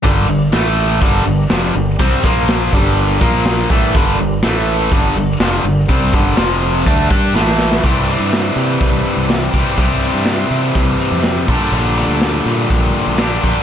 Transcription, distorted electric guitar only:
X:1
M:4/4
L:1/8
Q:1/4=123
K:Gdor
V:1 name="Distorted electric guitar" clef=bass
[G,,D,G,] [G,,D,] [A,,E,A,]2 [G,,D,G,] [G,,D,] [F,,C,F,] [G,,D,] | [C,G,C] [B,,F,B,]2 [G,,D,G,]2 [B,,F,B,]2 [A,,E,A,] | [G,,D,G,] [G,,D,] [A,,E,A,]2 [G,,D,G,] [G,,D,] [F,,C,F,] [G,,D,] | [C,G,C] [G,,D,G,] [F,,C,F,]2 [D,A,D] [G,DG] [A,,E,A,]2 |
[C,E,G,CG]6- [C,E,G,CG] [C,E,G,CG] | [C,E,G,CG]6- [C,E,G,CG] [B,,D,G,DG]- | [B,,D,G,DG]6 [B,,D,G,DG] [B,,D,G,DG] |]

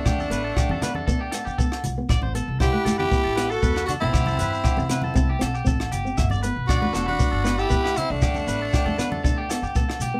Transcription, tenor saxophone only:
X:1
M:4/4
L:1/16
Q:1/4=118
K:Dmix
V:1 name="Tenor saxophone"
D8- D3 z4 z | z4 G3 G4 A3 F E- | E8- E3 z4 z | z4 F3 F4 G3 E D- |
D8- D3 z4 z |]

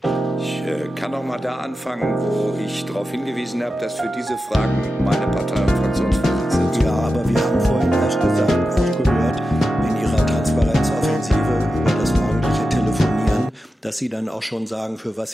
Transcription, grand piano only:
X:1
M:4/4
L:1/16
Q:"Swing 16ths" 1/4=107
K:Cm
V:1 name="Grand piano"
z16 | z8 z2 e2 f2 a2 | z16 | z6 a f g2 f e e2 c2 |
z16 | z16 |]
V:2 name="Grand piano"
[C,F,B,EG]12- [C,F,B,EG]2 [C,F,B,EG]2- | [C,F,B,EG]12- [C,F,B,EG]2 z2 | [C,F,B,EG]4 [C,F,B,EG]4 [C,F,B,EF]4 [C,F,B,EF]2 [C,F,B,EG]2- | [C,F,B,EG]4 [C,F,B,EB]4 [C,F,B,EF]4 [C,F,B,EA]4 |
[B,,E,A,_D_G]4 [B,,E,A,DG]4 [B,,E,A,DE]4 [B,,E,A,DG]4 | [B,,E,A,_D_G]4 [B,,E,A,DF]4 [B,,E,A,DG]4 [B,,E,A,DG]4 |]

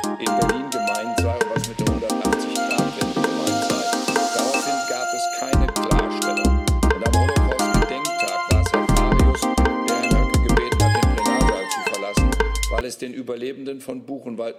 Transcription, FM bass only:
X:1
M:4/4
L:1/16
Q:"Swing 16ths" 1/4=131
K:Fm
V:1 name="FM bass" clef=bass
z3 F,,, z6 F,, z2 E,,,2 F,,, | C,, z2 C,, z4 G,,, z2 G,,, z2 A,, z | z3 A,,, z12 | F,,, z2 F,,, z4 C,, z2 C,, z2 F,, z |
z3 F,,, z6 F,, z2 E,,,2 F,,, | C,, z2 C,, z4 G,,, z2 G,,, z2 A,, z | z3 A,,, z6 A,,,6 |]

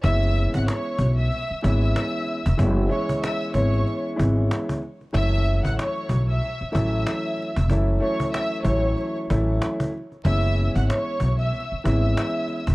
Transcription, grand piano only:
X:1
M:4/4
L:1/8
Q:"Swing 16ths" 1/4=94
K:F#m
V:1 name="Grand piano"
[E,G,B,CE]4 z [E,G,B,CE]2 z | [E,G,B,CE] [E,G,B,CE]2 [E,G,B,CE]2 [E,G,B,CE]2 z | [E,F,A,CE]4 z [E,F,A,CE]2 z | [E,F,A,CE] [E,F,A,CE]2 [E,F,A,CE]2 [E,F,A,CE]2 z |
[E,G,B,CE]4 z [E,G,B,CE]2 z |]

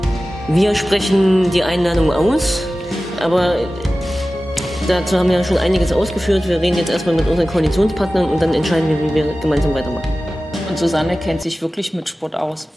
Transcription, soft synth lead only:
X:1
M:4/4
L:1/8
Q:1/4=63
K:Bbmix
V:1 name="Soft synth lead"
g2 f2 c2 B2 | _d2 e4 f2 | g2 f2 e2 d2 |]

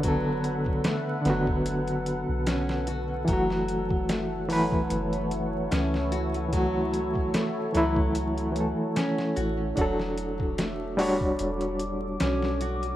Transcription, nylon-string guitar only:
X:1
M:4/4
L:1/8
Q:"Swing 16ths" 1/4=74
K:F#m
V:1 name="Nylon-string guitar"
F,2 A, F,3 C F | F,2 A, F,3 C F | F,2 A, F,3 C F | F,2 A, =G,3 C F |]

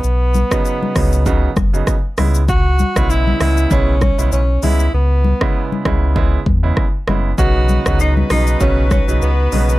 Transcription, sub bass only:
X:1
M:4/4
L:1/16
Q:"Swing 16ths" 1/4=98
K:C#m
V:1 name="Sub bass" clef=bass
B,,,3 z3 C,,4 F,,,2 z2 C,,2- | C,,3 B,,,3 C,,2 B,,,3 B,,, B,,,2 C,,2 | C,,3 z3 C,,4 E,,2 z2 F,,,2 | B,,,3 C,,3 B,,,2 B,,,3 B,,, C,,2 B,,,2 |]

